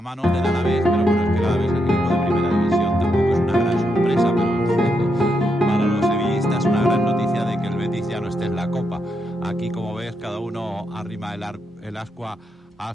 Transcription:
0.23 F2 F3 C4 F4 G#4
0.44 G#4
0.65 F3 G4
0.85 G#3 F4
1.07 G#4
1.27 F2
1.38 A#4
1.47 C3 G#4
1.68 F3
1.89 F2 G#4
2.10 F4
2.30 F3 G#4
2.51 G#3 D#4
2.72 F4
2.92 F2
3.04 G#4
3.13 C3 G4
3.34 F3
3.54 A#2 C#4 F4 A#4
3.75 G#4
3.95 F3 G4
4.16 A#3 F4
4.37 G#4
4.58 A#2
4.69 A#4
4.78 C#3 G#4
4.99 F3
5.20 C#3 F4 G#4
5.41 F4
5.61 G#3 G#4
5.82 C#4 D#4
6.02 F4
6.23 C#3 G4
6.44 F3 G#4
6.65 G#3 F4
6.80 C3 F3
6.85 F3 G#3 F4 G#4 C5
6.92 C4

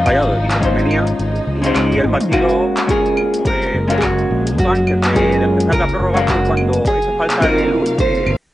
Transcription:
Already playing: C#3 F3 G#3 C#4 D#4 F4 C5 D#5
0.06 G#1, kick, closed hi-hat, claves, shaker
0.22 shaker
0.51 clap, closed hi-hat, shaker
0.60 G#3 C#4 D#4 F4, kick, closed hi-hat, shaker
0.65 C5
0.79 shaker
0.91 claves
1.07 closed hi-hat, shaker
1.19 G#1, closed hi-hat, shaker
1.36 shaker
1.47 C#2
1.62 G#3 C#4 D#4 F4, closed hi-hat, shaker
1.66 C5
1.75 C#2, clap, closed hi-hat, claves, shaker
1.92 G#1, high tom, shaker
2.04 G#1, mid tom
2.21 closed hi-hat, mid tom, shaker
2.32 G#3 A#3 C#4 F#4 A#4 F5, kick, closed hi-hat, claves, shaker
2.49 shaker
2.77 clap, closed hi-hat, shaker
2.87 G#3 C#4 F4 F#4 G#4, kick, closed hi-hat, shaker
2.91 A#4
3.05 shaker
3.17 claves
3.34 closed hi-hat, shaker
3.45 A#4, kick, closed hi-hat, shaker
3.62 shaker
3.74 F#1
3.87 G#3 C#4 F#4 F5, closed hi-hat, shaker
3.92 A#4
3.98 G#4
4.02 F#4, kick, clap, closed hi-hat, claves, shaker
4.18 shaker
4.31 A#1
4.47 closed hi-hat, shaker
4.58 F#2 F#4, kick, closed hi-hat, shaker
4.75 shaker
4.87 claves
5.04 clap, closed hi-hat, shaker
5.13 G#3 C#4 F4 F#4 G#4, kick, closed hi-hat, shaker
5.17 A#4
5.32 shaker
5.60 closed hi-hat, shaker
5.72 C#2 A#4, kick, closed hi-hat, claves, shaker
5.89 shaker
6.00 F#1
6.14 G#3 C#4 F#4 F5, closed hi-hat, shaker
6.19 A#4
6.28 F#4, kick, clap, closed hi-hat, shaker
6.45 shaker
6.57 claves
6.73 closed hi-hat, shaker
6.85 C3 F#3 A#3 G#4 F5, kick, closed hi-hat, shaker
7.02 shaker
7.30 clap, closed hi-hat, shaker
7.40 C4 D#4 F4 F#4 A#4, kick, closed hi-hat, claves, shaker
7.45 A#4
7.58 shaker
7.86 closed hi-hat, shaker
7.98 C5, kick, closed hi-hat, shaker
8.15 shaker
8.26 G#1, claves

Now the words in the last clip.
fallado de Kiko Femenía y el partido, mm, pues justo antes de, empezar la prórroga fue cuando esa falta de luz eh,